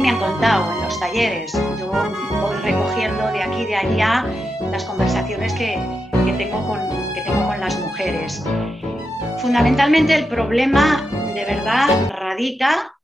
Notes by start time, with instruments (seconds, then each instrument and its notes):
Already playing: violin section C#6
0.00 double bass F#1, grand piano F#2 C#3 F#3 A#3 F#4, string section A#3 C#4 F#4
0.06 bandoneon F#4
0.20 double bass F#1, bandoneon D#4
0.26 grand piano F1
0.30 grand piano F#1
0.35 grand piano G1 G#1 D#3 G#3 C4 F#4, string section G#3 C4 F#4, violin section C6
0.39 double bass G#1, grand piano G#2
0.76 grand piano D#1 D#2 D#3 G#3 C4 F#4, double bass D#2, string section G#3 C4 F#4
1.15 grand piano G#1 G#2 D#3 G#3 C4 F#4, double bass G#1, string section G#3 C4 F#4, violin section A#5
1.54 grand piano C#2 C#3 F3 G#3 C#4 G#4, double bass C#2, string section G#3 C#4 F4, violin section G#5
1.91 double bass G#1, grand piano G#1 G#2 F3 G#3 C#4 G#4, string section G#3 C#4 F4, bandoneon A#4, violin section C#6
2.03 bandoneon G#4
2.13 bandoneon G#4
2.30 double bass C#2, grand piano C#2 C#3 F3 G#3 C#4 G#4, string section G#3 C#4 F4, bandoneon D#4
2.50 grand piano D#2, bandoneon F4
2.58 grand piano E2
2.63 grand piano F2
2.68 double bass F#1, grand piano F#2 F#3 A#3 C#4 G#4, string section G#3 A#3 F#4, bandoneon F#4, violin section A#5
3.06 double bass C#2, grand piano C#2 C#3 F#3 A#3 C#4 G#4, string section G#3 A#3 F#4, violin section G#5
3.27 violin section F#5
3.44 double bass F#1, grand piano F#2 F#3 A#3 C#4 G#4, string section G#3 A#3 F#4, violin section A#5
3.83 double bass F#1, grand piano F#2 E3 F#3 A3 C#4 F#4, string section A3 E4 F#4, violin section C#5
4.22 grand piano C#2 C#3 E3 A3 C#4 F#4, double bass C#2, string section A3 E4 F#4
4.27 violin section E5
4.60 double bass F#1, grand piano F#2 E3 F#3 A3 C#4 F#4, string section A3 E4 F#4, violin section F#5
4.98 double bass B1, grand piano B1 B2 D#3 F#3 B3 F#4, string section B3 D#4 F#4, violin section D#5
5.10 violin section E5
5.36 grand piano F#1 F#2 D#3 F#3 B3 F#4, double bass F#1, string section B3 D#4 F#4, violin section F#5
5.48 violin section G#5
5.57 violin section F#5
5.75 grand piano B1 B2 D#3 F#3 B3 F#4, double bass B1, string section B3 D#4 F#4
6.13 grand piano B1 B2 D3 F#3 B3 F#4, double bass B1, string section B3 D4 F#4, violin section D5
6.35 violin section E5
6.51 grand piano F#1 F#2 D3 F#3 B3 F#4, double bass F#1, string section B3 D4 F#4, violin section F#5
6.90 grand piano B1 B2 D3 F#3 B3 F#4, double bass B1, string section B3 D4 F#4, violin section G#5
7.27 grand piano C#2 C#3 F3 G#3 C#4 G#4, double bass C#2, string section G#3 C#4 F4, violin section F5
7.40 violin section F#5
7.67 double bass G#1, grand piano G#1 G#2 F3 G#3 C#4 G#4, string section G#3 C#4 F4, violin section G#5
7.79 violin section A5
7.88 violin section G#5
8.04 double bass C#2, grand piano C#2 C#3 F3 G#3 C#4 G#4, string section G#3 C#4 F4
8.25 double bass G1
8.32 grand piano F#1
8.36 grand piano G1
8.41 grand piano G#1, double bass A1, string section A3 C#4 E4
8.46 grand piano A1 A2 E3 A3 C#4 A4
8.82 double bass E1, grand piano E1 E2 E3 A3 C#4 A4, string section A3 C#4 E4
8.98 violin section B5
9.04 violin section A5
9.20 double bass A1, grand piano A1 A2 E3 A3 C#4 A4, string section A3 C#4 E4, violin section F#5
9.51 violin section E5
9.58 double bass D2, grand piano D2 D3 F#3 A3 D4 A4, string section A3 D4 F#4, violin section D5
9.96 double bass A1, grand piano A1 A2 F#3 A3 D4 A4, string section A3 D4 F#4
10.34 double bass D2, grand piano D2 D3 F#3 A3 D4 A4, string section A3 D4 F#4
10.73 double bass C#2, grand piano C#2 C#3 F3 G#3 C#4 G#4, string section G#3 C#4 F4, violin section C#5
10.92 violin section D5
11.11 double bass G#1, grand piano G#1 G#2 F3 G#3 C#4 G#4, string section G#3 C#4 F4, violin section F5
11.47 double bass C#2, grand piano C#2 C#3 F3 G#3 C#4 G#4, string section G#3 C#4 F4, violin section G#5
11.87 double bass F#1, grand piano C#3 F#3 A3, string section A3 C#4 F#4, violin section A4 C#5 F#5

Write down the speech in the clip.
me han contado en los talleres. Yo voy recogiendo de aquí, de allá, las conversaciones que, tengo, con, que tengo con las mujeres. Fundamentalmente el problema de verdad radica,